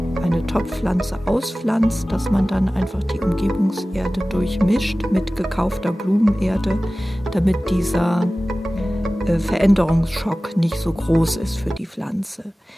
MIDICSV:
0, 0, Header, 1, 4, 480
1, 0, Start_track
1, 0, Key_signature, 4, "major"
1, 0, Tempo, 555556
1, 1817, Time_signature, 4, 2, 24, 8
1, 10174, End_track
2, 0, Start_track
2, 0, Title_t, "Clean electric guitar"
2, 0, Program_c, 0, 27
2, 143, Note_on_c, 0, 73, 77
2, 150, Note_on_c, 0, 69, 58
2, 243, Note_off_c, 0, 73, 0
2, 248, Note_off_c, 0, 69, 0
2, 274, Note_on_c, 0, 71, 72
2, 282, Note_on_c, 0, 68, 60
2, 356, Note_off_c, 0, 71, 0
2, 361, Note_off_c, 0, 68, 0
2, 515, Note_on_c, 0, 71, 77
2, 521, Note_on_c, 0, 68, 62
2, 596, Note_off_c, 0, 71, 0
2, 600, Note_off_c, 0, 68, 0
2, 622, Note_on_c, 0, 75, 82
2, 630, Note_on_c, 0, 71, 63
2, 723, Note_off_c, 0, 75, 0
2, 727, Note_off_c, 0, 71, 0
2, 863, Note_on_c, 0, 75, 83
2, 870, Note_on_c, 0, 71, 66
2, 963, Note_off_c, 0, 75, 0
2, 967, Note_off_c, 0, 71, 0
2, 1103, Note_on_c, 0, 73, 68
2, 1110, Note_on_c, 0, 69, 55
2, 1203, Note_off_c, 0, 73, 0
2, 1208, Note_off_c, 0, 69, 0
2, 1234, Note_on_c, 0, 71, 82
2, 1241, Note_on_c, 0, 68, 65
2, 1316, Note_off_c, 0, 71, 0
2, 1320, Note_off_c, 0, 68, 0
2, 1342, Note_on_c, 0, 71, 79
2, 1349, Note_on_c, 0, 68, 66
2, 1442, Note_off_c, 0, 71, 0
2, 1447, Note_off_c, 0, 68, 0
2, 1582, Note_on_c, 0, 73, 84
2, 1589, Note_on_c, 0, 69, 65
2, 1683, Note_off_c, 0, 73, 0
2, 1687, Note_off_c, 0, 69, 0
2, 1954, Note_on_c, 0, 71, 67
2, 1961, Note_on_c, 0, 68, 49
2, 2036, Note_off_c, 0, 71, 0
2, 2040, Note_off_c, 0, 68, 0
2, 2062, Note_on_c, 0, 69, 84
2, 2069, Note_on_c, 0, 66, 64
2, 2162, Note_off_c, 0, 69, 0
2, 2167, Note_off_c, 0, 66, 0
2, 2434, Note_on_c, 0, 68, 76
2, 2441, Note_on_c, 0, 64, 63
2, 2516, Note_off_c, 0, 68, 0
2, 2521, Note_off_c, 0, 64, 0
2, 2674, Note_on_c, 0, 71, 71
2, 2680, Note_on_c, 0, 68, 54
2, 2756, Note_off_c, 0, 71, 0
2, 2760, Note_off_c, 0, 68, 0
2, 2782, Note_on_c, 0, 73, 96
2, 2789, Note_on_c, 0, 69, 73
2, 2883, Note_off_c, 0, 73, 0
2, 2887, Note_off_c, 0, 69, 0
2, 3021, Note_on_c, 0, 71, 80
2, 3028, Note_on_c, 0, 68, 62
2, 3122, Note_off_c, 0, 71, 0
2, 3126, Note_off_c, 0, 68, 0
2, 3261, Note_on_c, 0, 69, 86
2, 3268, Note_on_c, 0, 66, 68
2, 3362, Note_off_c, 0, 69, 0
2, 3366, Note_off_c, 0, 66, 0
2, 3501, Note_on_c, 0, 71, 78
2, 3509, Note_on_c, 0, 68, 64
2, 3602, Note_off_c, 0, 71, 0
2, 3607, Note_off_c, 0, 68, 0
2, 3633, Note_on_c, 0, 73, 85
2, 3640, Note_on_c, 0, 69, 63
2, 3716, Note_off_c, 0, 73, 0
2, 3720, Note_off_c, 0, 69, 0
2, 3981, Note_on_c, 0, 73, 75
2, 3988, Note_on_c, 0, 69, 60
2, 4082, Note_off_c, 0, 73, 0
2, 4087, Note_off_c, 0, 69, 0
2, 4113, Note_on_c, 0, 71, 75
2, 4120, Note_on_c, 0, 68, 61
2, 4195, Note_off_c, 0, 71, 0
2, 4200, Note_off_c, 0, 68, 0
2, 4354, Note_on_c, 0, 71, 83
2, 4361, Note_on_c, 0, 68, 63
2, 4436, Note_off_c, 0, 71, 0
2, 4440, Note_off_c, 0, 68, 0
2, 4462, Note_on_c, 0, 75, 82
2, 4469, Note_on_c, 0, 71, 63
2, 4563, Note_off_c, 0, 75, 0
2, 4567, Note_off_c, 0, 71, 0
2, 4702, Note_on_c, 0, 75, 82
2, 4709, Note_on_c, 0, 71, 63
2, 4803, Note_off_c, 0, 75, 0
2, 4807, Note_off_c, 0, 71, 0
2, 4941, Note_on_c, 0, 73, 70
2, 4948, Note_on_c, 0, 69, 57
2, 5042, Note_off_c, 0, 73, 0
2, 5046, Note_off_c, 0, 69, 0
2, 5073, Note_on_c, 0, 71, 80
2, 5080, Note_on_c, 0, 68, 62
2, 5155, Note_off_c, 0, 71, 0
2, 5160, Note_off_c, 0, 68, 0
2, 5181, Note_on_c, 0, 71, 86
2, 5188, Note_on_c, 0, 68, 64
2, 5282, Note_off_c, 0, 71, 0
2, 5286, Note_off_c, 0, 68, 0
2, 5422, Note_on_c, 0, 73, 82
2, 5428, Note_on_c, 0, 69, 64
2, 5522, Note_off_c, 0, 73, 0
2, 5527, Note_off_c, 0, 69, 0
2, 5793, Note_on_c, 0, 71, 69
2, 5800, Note_on_c, 0, 68, 51
2, 5875, Note_off_c, 0, 71, 0
2, 5880, Note_off_c, 0, 68, 0
2, 5901, Note_on_c, 0, 69, 84
2, 5909, Note_on_c, 0, 66, 66
2, 6002, Note_off_c, 0, 69, 0
2, 6007, Note_off_c, 0, 66, 0
2, 6274, Note_on_c, 0, 68, 77
2, 6280, Note_on_c, 0, 64, 60
2, 6356, Note_off_c, 0, 68, 0
2, 6360, Note_off_c, 0, 64, 0
2, 6514, Note_on_c, 0, 71, 68
2, 6521, Note_on_c, 0, 68, 55
2, 6596, Note_off_c, 0, 71, 0
2, 6600, Note_off_c, 0, 68, 0
2, 6623, Note_on_c, 0, 73, 89
2, 6629, Note_on_c, 0, 69, 69
2, 6723, Note_off_c, 0, 73, 0
2, 6727, Note_off_c, 0, 69, 0
2, 6862, Note_on_c, 0, 71, 78
2, 6870, Note_on_c, 0, 68, 60
2, 6963, Note_off_c, 0, 71, 0
2, 6967, Note_off_c, 0, 68, 0
2, 7102, Note_on_c, 0, 69, 81
2, 7110, Note_on_c, 0, 66, 65
2, 7203, Note_off_c, 0, 69, 0
2, 7207, Note_off_c, 0, 66, 0
2, 7343, Note_on_c, 0, 71, 83
2, 7350, Note_on_c, 0, 68, 60
2, 7443, Note_off_c, 0, 71, 0
2, 7447, Note_off_c, 0, 68, 0
2, 7474, Note_on_c, 0, 73, 87
2, 7481, Note_on_c, 0, 69, 66
2, 7556, Note_off_c, 0, 73, 0
2, 7560, Note_off_c, 0, 69, 0
2, 7822, Note_on_c, 0, 73, 77
2, 7829, Note_on_c, 0, 69, 58
2, 7922, Note_off_c, 0, 73, 0
2, 7927, Note_off_c, 0, 69, 0
2, 7954, Note_on_c, 0, 71, 78
2, 7961, Note_on_c, 0, 68, 59
2, 8036, Note_off_c, 0, 71, 0
2, 8040, Note_off_c, 0, 68, 0
2, 8195, Note_on_c, 0, 71, 81
2, 8201, Note_on_c, 0, 68, 62
2, 8276, Note_off_c, 0, 71, 0
2, 8280, Note_off_c, 0, 68, 0
2, 8302, Note_on_c, 0, 75, 81
2, 8309, Note_on_c, 0, 71, 62
2, 8403, Note_off_c, 0, 75, 0
2, 8407, Note_off_c, 0, 71, 0
2, 8542, Note_on_c, 0, 75, 84
2, 8549, Note_on_c, 0, 71, 65
2, 8643, Note_off_c, 0, 75, 0
2, 8647, Note_off_c, 0, 71, 0
2, 8781, Note_on_c, 0, 73, 67
2, 8788, Note_on_c, 0, 69, 53
2, 8882, Note_off_c, 0, 73, 0
2, 8887, Note_off_c, 0, 69, 0
2, 8914, Note_on_c, 0, 71, 80
2, 8921, Note_on_c, 0, 68, 62
2, 8996, Note_off_c, 0, 71, 0
2, 9000, Note_off_c, 0, 68, 0
2, 9022, Note_on_c, 0, 71, 83
2, 9029, Note_on_c, 0, 68, 65
2, 9123, Note_off_c, 0, 71, 0
2, 9127, Note_off_c, 0, 68, 0
2, 9262, Note_on_c, 0, 73, 80
2, 9269, Note_on_c, 0, 69, 65
2, 9363, Note_off_c, 0, 73, 0
2, 9367, Note_off_c, 0, 69, 0
2, 9634, Note_on_c, 0, 71, 65
2, 9641, Note_on_c, 0, 68, 52
2, 9716, Note_off_c, 0, 71, 0
2, 9720, Note_off_c, 0, 68, 0
2, 9742, Note_on_c, 0, 69, 85
2, 9749, Note_on_c, 0, 66, 65
2, 9843, Note_off_c, 0, 69, 0
2, 9847, Note_off_c, 0, 66, 0
2, 10113, Note_on_c, 0, 68, 77
2, 10120, Note_on_c, 0, 64, 62
2, 10174, Note_off_c, 0, 64, 0
2, 10174, Note_off_c, 0, 68, 0
2, 10174, End_track
3, 0, Start_track
3, 0, Title_t, "Tine electric piano"
3, 0, Program_c, 1, 4
3, 0, Note_on_c, 1, 52, 77
3, 0, Note_on_c, 1, 59, 70
3, 0, Note_on_c, 1, 63, 72
3, 0, Note_on_c, 1, 68, 85
3, 67, Control_c, 1, 64, 127
3, 1533, Note_off_c, 1, 52, 0
3, 1540, Note_off_c, 1, 59, 0
3, 1548, Note_off_c, 1, 63, 0
3, 1555, Note_off_c, 1, 68, 0
3, 1567, Note_on_c, 1, 52, 59
3, 1574, Note_on_c, 1, 59, 57
3, 1581, Note_on_c, 1, 63, 54
3, 1588, Note_on_c, 1, 68, 66
3, 1785, Note_off_c, 1, 68, 0
3, 1795, Note_on_c, 1, 68, 74
3, 1799, Note_off_c, 1, 59, 0
3, 1809, Note_on_c, 1, 59, 70
3, 1812, Note_off_c, 1, 52, 0
3, 1819, Note_off_c, 1, 63, 0
3, 1824, Note_on_c, 1, 61, 73
3, 1828, Control_c, 1, 64, 0
3, 1838, Note_on_c, 1, 69, 86
3, 1971, Control_c, 1, 64, 127
3, 2747, Note_off_c, 1, 68, 0
3, 2754, Note_off_c, 1, 59, 0
3, 2755, Note_on_c, 1, 54, 82
3, 2759, Note_off_c, 1, 61, 0
3, 2769, Note_off_c, 1, 69, 0
3, 2769, Note_on_c, 1, 61, 74
3, 2784, Note_on_c, 1, 64, 71
3, 2789, Control_c, 1, 64, 0
3, 2798, Note_on_c, 1, 69, 89
3, 2953, Control_c, 1, 64, 127
3, 3707, Note_off_c, 1, 54, 0
3, 3714, Note_off_c, 1, 61, 0
3, 3716, Note_on_c, 1, 56, 75
3, 3722, Note_off_c, 1, 64, 0
3, 3729, Note_off_c, 1, 69, 0
3, 3730, Note_on_c, 1, 63, 73
3, 3744, Note_on_c, 1, 64, 68
3, 3747, Control_c, 1, 64, 0
3, 3758, Note_on_c, 1, 71, 84
3, 3921, Control_c, 1, 64, 127
3, 4902, Note_off_c, 1, 56, 0
3, 4909, Note_off_c, 1, 63, 0
3, 4917, Note_off_c, 1, 64, 0
3, 4924, Note_off_c, 1, 71, 0
3, 4926, Note_on_c, 1, 56, 60
3, 4934, Note_on_c, 1, 63, 52
3, 4941, Note_on_c, 1, 64, 53
3, 4948, Note_on_c, 1, 71, 65
3, 5634, Note_on_c, 1, 57, 78
3, 5649, Note_on_c, 1, 61, 69
3, 5652, Note_off_c, 1, 56, 0
3, 5656, Note_off_c, 1, 63, 0
3, 5659, Note_off_c, 1, 64, 0
3, 5663, Note_off_c, 1, 71, 0
3, 5663, Note_on_c, 1, 68, 68
3, 5667, Control_c, 1, 64, 0
3, 5678, Note_on_c, 1, 71, 86
3, 5839, Control_c, 1, 64, 127
3, 6584, Note_off_c, 1, 57, 0
3, 6594, Note_off_c, 1, 61, 0
3, 6595, Note_on_c, 1, 57, 79
3, 6601, Note_off_c, 1, 68, 0
3, 6608, Note_off_c, 1, 71, 0
3, 6609, Note_on_c, 1, 64, 75
3, 6623, Note_on_c, 1, 66, 71
3, 6630, Control_c, 1, 64, 0
3, 6638, Note_on_c, 1, 73, 85
3, 6798, Control_c, 1, 64, 127
3, 7547, Note_off_c, 1, 57, 0
3, 7554, Note_off_c, 1, 64, 0
3, 7557, Note_on_c, 1, 54, 61
3, 7561, Note_off_c, 1, 66, 0
3, 7569, Note_off_c, 1, 73, 0
3, 7571, Note_on_c, 1, 63, 69
3, 7585, Note_on_c, 1, 64, 69
3, 7589, Control_c, 1, 64, 0
3, 7600, Note_on_c, 1, 71, 87
3, 7613, Note_on_c, 1, 56, 79
3, 7629, Note_off_c, 1, 54, 0
3, 7722, Control_c, 1, 64, 127
3, 9460, Note_off_c, 1, 63, 0
3, 9466, Note_off_c, 1, 64, 0
3, 9474, Note_off_c, 1, 71, 0
3, 9477, Note_on_c, 1, 57, 78
3, 9480, Note_off_c, 1, 56, 0
3, 9491, Note_on_c, 1, 61, 69
3, 9505, Note_on_c, 1, 68, 67
3, 9507, Control_c, 1, 64, 0
3, 9519, Note_on_c, 1, 71, 85
3, 9637, Control_c, 1, 64, 127
3, 10174, Note_off_c, 1, 57, 0
3, 10174, Note_off_c, 1, 61, 0
3, 10174, Note_off_c, 1, 68, 0
3, 10174, Note_off_c, 1, 71, 0
3, 10174, End_track
4, 0, Start_track
4, 0, Title_t, "Sub bass"
4, 0, Program_c, 2, 38
4, 0, Note_on_c, 2, 28, 103
4, 197, Note_off_c, 2, 28, 0
4, 268, Note_on_c, 2, 30, 96
4, 550, Note_off_c, 2, 30, 0
4, 617, Note_on_c, 2, 28, 89
4, 811, Note_off_c, 2, 28, 0
4, 857, Note_on_c, 2, 28, 104
4, 1158, Note_off_c, 2, 28, 0
4, 1576, Note_on_c, 2, 32, 93
4, 1770, Note_off_c, 2, 32, 0
4, 1817, Note_on_c, 2, 33, 115
4, 2117, Note_off_c, 2, 33, 0
4, 2189, Note_on_c, 2, 35, 80
4, 2471, Note_off_c, 2, 35, 0
4, 2537, Note_on_c, 2, 37, 96
4, 2731, Note_off_c, 2, 37, 0
4, 2777, Note_on_c, 2, 30, 105
4, 3077, Note_off_c, 2, 30, 0
4, 3388, Note_on_c, 2, 28, 99
4, 3583, Note_off_c, 2, 28, 0
4, 3629, Note_on_c, 2, 27, 90
4, 3716, Note_off_c, 2, 27, 0
4, 3737, Note_on_c, 2, 28, 106
4, 4038, Note_off_c, 2, 28, 0
4, 4108, Note_on_c, 2, 30, 100
4, 4390, Note_off_c, 2, 30, 0
4, 4458, Note_on_c, 2, 28, 90
4, 4652, Note_off_c, 2, 28, 0
4, 4697, Note_on_c, 2, 28, 102
4, 4998, Note_off_c, 2, 28, 0
4, 5418, Note_on_c, 2, 32, 90
4, 5611, Note_off_c, 2, 32, 0
4, 5658, Note_on_c, 2, 33, 112
4, 5958, Note_off_c, 2, 33, 0
4, 6029, Note_on_c, 2, 35, 78
4, 6310, Note_off_c, 2, 35, 0
4, 6377, Note_on_c, 2, 37, 95
4, 6571, Note_off_c, 2, 37, 0
4, 6618, Note_on_c, 2, 30, 98
4, 6918, Note_off_c, 2, 30, 0
4, 7230, Note_on_c, 2, 28, 93
4, 7423, Note_off_c, 2, 28, 0
4, 7470, Note_on_c, 2, 27, 88
4, 7557, Note_off_c, 2, 27, 0
4, 7578, Note_on_c, 2, 28, 108
4, 7879, Note_off_c, 2, 28, 0
4, 7949, Note_on_c, 2, 30, 96
4, 8231, Note_off_c, 2, 30, 0
4, 8298, Note_on_c, 2, 28, 92
4, 8492, Note_off_c, 2, 28, 0
4, 8538, Note_on_c, 2, 28, 105
4, 8839, Note_off_c, 2, 28, 0
4, 9258, Note_on_c, 2, 32, 91
4, 9452, Note_off_c, 2, 32, 0
4, 9498, Note_on_c, 2, 33, 110
4, 9798, Note_off_c, 2, 33, 0
4, 9870, Note_on_c, 2, 35, 81
4, 10151, Note_off_c, 2, 35, 0
4, 10174, End_track
0, 0, End_of_file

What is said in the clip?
eine Topfpflanze auspflanzt, dass man dann einfach die Umgebungserde durchmischt mit gekaufter Blumenerde, damit dieser äh, Veränderungsschock nicht so groß ist für die Pflanze.